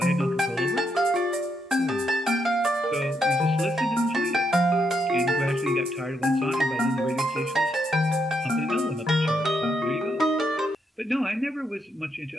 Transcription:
Already playing: F4
0.01 F3, shaker
0.20 G4
0.39 G5, shaker
0.57 F4 A5
0.68 shaker
0.77 A4 A5
0.87 shaker
0.95 G4 F5, shaker
1.05 shaker
1.14 F4 D5, shaker
1.33 D5, shaker
1.42 shaker
1.71 C4 G5, shaker
1.88 G4 A5
1.99 shaker
2.08 A5
2.26 A#3 G5, shaker
2.45 F5
2.64 D5, shaker
2.74 shaker
2.84 A#4
2.93 shaker
3.02 D5
3.12 shaker
3.21 C5 G5, shaker
3.31 shaker
3.40 D#3, shaker
3.59 C5, shaker
3.68 shaker
3.78 A#5
3.97 A#3, shaker
4.07 shaker
4.15 F4 A5
4.25 shaker
4.35 G5
4.53 F3 F5, shaker
4.72 G4
4.91 F5, shaker
5.00 shaker
5.10 F4
5.19 shaker
5.27 A4 A5
5.38 shaker
5.48 G4, shaker
5.57 shaker
5.66 F4, shaker
5.86 shaker
5.95 shaker
6.23 C4, shaker
6.42 G4
6.52 C6, shaker
6.60 A#5
6.79 A#3, shaker
6.90 shaker
6.98 C5
7.09 shaker
7.18 C6, shaker
7.27 shaker
7.36 A#4, shaker
7.47 shaker
7.55 D5 A#5
7.66 shaker
7.74 C5 A5, shaker
7.84 shaker
7.93 D#3 G5
8.03 shaker
8.12 C5, shaker
8.31 G5, shaker
8.41 shaker
8.50 A#3, shaker
8.69 F4 D#5
8.78 shaker
8.97 shaker
9.07 D#3 A#4
9.25 A#4 D5
9.45 G4 D#5
9.63 A#3
9.82 F4
10.01 G4
10.20 D#4 D#5
10.39 A4 D5
10.58 G4 C5

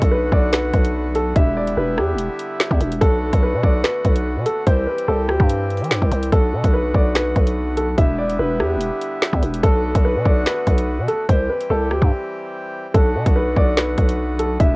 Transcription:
Already playing: D3 A3 B3 F#4
0.02 B1, kick, closed hi-hat
0.12 B4
0.32 B1 D5, kick
0.53 B4, finger snap, snare, closed hi-hat
0.74 B1, kick, closed hi-hat
0.85 closed hi-hat
1.15 A4, closed hi-hat
1.36 E1 G3 E4 E5, kick, closed hi-hat
1.57 D5
1.67 closed hi-hat
1.77 E1 B4
1.98 E2 G4, cross-stick
2.14 E1
2.18 closed hi-hat
2.39 closed hi-hat
2.60 finger snap, snare
2.71 E2, kick
2.81 E1, closed hi-hat
2.92 closed hi-hat
3.01 B1 D3 A3 F#4 A4, kick, closed hi-hat
3.33 B1, kick, closed hi-hat
3.43 B4
3.54 B2
3.63 B1 D5, kick
3.84 B4, finger snap, snare, closed hi-hat
4.05 B1, kick, closed hi-hat
4.16 closed hi-hat
4.36 B2
4.46 A4, closed hi-hat
4.67 C2 E3 G3 C4 G4 C5, kick, closed hi-hat
4.87 B4
4.98 closed hi-hat
5.08 C2 A4
5.29 D2 G4, cross-stick
5.40 G2, kick
5.49 closed hi-hat
5.70 closed hi-hat
5.77 closed hi-hat
5.81 E3, closed hi-hat
5.91 G2, finger snap, snare
6.02 C2, kick
6.12 C2, closed hi-hat
6.23 closed hi-hat
6.32 B1 D3 A3 B3 F#4 A4, kick, closed hi-hat
6.53 B2
6.64 B1, kick, closed hi-hat
6.73 B4
6.94 B1 D5, kick
7.15 B4, finger snap, snare, closed hi-hat
7.36 B1, kick, closed hi-hat
7.47 closed hi-hat
7.77 A4, closed hi-hat
7.98 E1 G3 E4 E5, kick, closed hi-hat
8.18 D5
8.30 closed hi-hat
8.39 E1 B4
8.60 E2 G4, cross-stick
8.76 E1
8.81 closed hi-hat
9.01 closed hi-hat
9.22 finger snap, snare
9.33 E2, kick
9.43 E1, closed hi-hat
9.54 closed hi-hat
9.63 B1 A3 F#4 A4, kick, closed hi-hat
9.95 B1, kick, closed hi-hat
10.05 B4
10.16 B2
10.25 B1 D5, kick
10.46 B4, finger snap, snare, closed hi-hat
10.67 B1, kick, closed hi-hat
10.78 closed hi-hat
10.98 B2
11.08 A4, closed hi-hat
11.29 C2 E3 G3 C4 G4 C5, kick, closed hi-hat
11.49 B4
11.61 closed hi-hat
11.70 C2 A4
11.91 D2 G4, cross-stick
12.02 G2, kick
12.94 B1 D3 A3 B3 F#4 A4, kick, closed hi-hat
13.15 B2
13.26 B1, kick, closed hi-hat
13.36 B4
13.56 B1 D5, kick
13.77 B4, finger snap, snare, closed hi-hat
13.98 B1, kick, closed hi-hat
14.09 closed hi-hat
14.39 A4, closed hi-hat
14.60 E1 D3 G3 E4 E5, kick, closed hi-hat

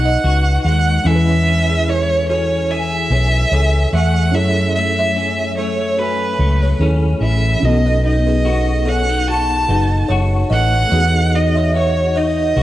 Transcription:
Already playing: B1 D#4 F#4 G#4 B4 F#5
0.05 B4 D#5
0.24 C#2 F#4
0.65 D#2 G#3 F#5
1.04 E2 E3 C#4 E4 E5 G#5
1.09 A4
1.15 B4
1.29 C#5 E5
1.47 C#4
1.70 G#4 B4
1.88 E4 A4 C#5
2.29 C#4 F#4 A4 C#5
2.71 G#4 E5
3.10 B1 C#4 G#4 B4
3.51 C#2 G#4 A4 C#5
3.93 E2 A3 C#5 E5 F#5
4.32 F#2 C#4 E4 G#4 C#5 E5
4.36 A4
4.75 A3 E5
4.99 C#5 E5
5.16 C#4 A4 C#5
5.57 A3 A4 C#5
5.98 C#4 F#4 A4 B4
6.39 C#2 A3
6.63 A4 C#5
6.79 D#2 C#4 E4 G#4 A4
7.21 A1 E3 E5
7.60 B1 B2 C#4 D#4 F#4
7.64 A4 D#5
7.86 B4 D#5
8.04 D#4 D#5
8.27 G#4 B4
8.45 F#4 A4
8.85 C#4 F#4 A4 F#5
9.09 D#4
9.28 F#4 A5
9.68 F#1 D#4 G#4 B4
10.08 F#1 F#4 A4 C#5
10.50 A1 A3 B4 D#5 F#5
10.89 E2 B3 D#4 F#4 B4 D#5
10.94 G#4
11.35 D#4 D#5
11.55 C#5 E5
11.74 F#4 B4 C#5 D#5
12.16 D#4 B4 D#5
12.56 B1 F#4 G#4 B4

